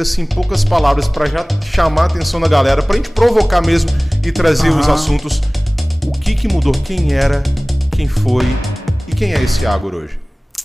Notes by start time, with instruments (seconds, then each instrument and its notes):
0.31 analog synth bass G#1, closed hi-hat
0.43 closed hi-hat
0.55 analog synth bass G#2, closed hi-hat
0.66 closed hi-hat
0.78 analog synth bass G#1, closed hi-hat
0.90 closed hi-hat
1.02 analog synth bass G#1, closed hi-hat
1.14 closed hi-hat
1.26 analog synth bass G#1, closed hi-hat
1.38 closed hi-hat
1.50 analog synth bass G#1, closed hi-hat
1.62 closed hi-hat
1.74 analog synth bass G#1, closed hi-hat
1.86 analog synth bass G#1, closed hi-hat
1.97 analog synth bass D#2, closed hi-hat
2.09 closed hi-hat
2.21 analog synth bass F#1, closed hi-hat
2.33 closed hi-hat
2.45 analog synth bass F#2, closed hi-hat
2.57 closed hi-hat
2.69 analog synth bass F#1, closed hi-hat
2.81 closed hi-hat
2.93 analog synth bass F#1, closed hi-hat
3.05 closed hi-hat
3.16 analog synth bass F#1, closed hi-hat
3.28 closed hi-hat
3.40 analog synth bass F#1, closed hi-hat
3.52 closed hi-hat
3.64 analog synth bass F#1, closed hi-hat
3.76 analog synth bass F#1, closed hi-hat
3.88 analog synth bass C#2, closed hi-hat
4.00 closed hi-hat
4.12 analog synth bass G#1, closed hi-hat
4.24 closed hi-hat
4.36 analog synth bass G#2, closed hi-hat
4.47 closed hi-hat
4.59 analog synth bass G#1, closed hi-hat
4.71 closed hi-hat
4.83 analog synth bass G#1, closed hi-hat
4.95 closed hi-hat
5.07 analog synth bass G#1, closed hi-hat
5.19 closed hi-hat
5.31 analog synth bass G#1, closed hi-hat
5.43 closed hi-hat
5.55 analog synth bass G#1, closed hi-hat
5.66 analog synth bass G#1, closed hi-hat
5.78 analog synth bass D#2, closed hi-hat
5.90 closed hi-hat
6.02 analog synth bass C#2, closed hi-hat
6.14 closed hi-hat
6.26 analog synth bass G#1, closed hi-hat
6.38 closed hi-hat
6.50 analog synth bass C#2, closed hi-hat
6.62 closed hi-hat
6.74 analog synth bass C#2, closed hi-hat
6.86 closed hi-hat
6.97 analog synth bass C#2, closed hi-hat
7.09 closed hi-hat
7.21 analog synth bass G#1, closed hi-hat
7.33 closed hi-hat
7.45 analog synth bass C#2, closed hi-hat
7.57 analog synth bass C#2, closed hi-hat
7.69 analog synth bass C#2, closed hi-hat
7.81 closed hi-hat
7.93 analog synth bass G#1, kick, closed hi-hat
8.05 closed hi-hat
8.16 analog synth bass G#2, closed hi-hat
8.28 closed hi-hat
8.40 analog synth bass G#1, kick, snare, closed hi-hat
8.52 closed hi-hat
8.64 analog synth bass G#1, closed hi-hat
8.76 closed hi-hat
8.88 analog synth bass G#1, kick, closed hi-hat
9.00 closed hi-hat
9.12 analog synth bass G#1, kick, closed hi-hat
9.24 closed hi-hat
9.36 analog synth bass G#1, kick, snare, closed hi-hat
9.47 analog synth bass G#1, closed hi-hat
9.59 analog synth bass D#2, closed hi-hat
9.71 closed hi-hat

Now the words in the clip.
assim em poucas palavras para já chamar a atenção da galera, para a gente provocar mesmo e trazer os Aham. assuntos. O que que mudou? Quem era? Quem foi? E quem é esse Iago hoje?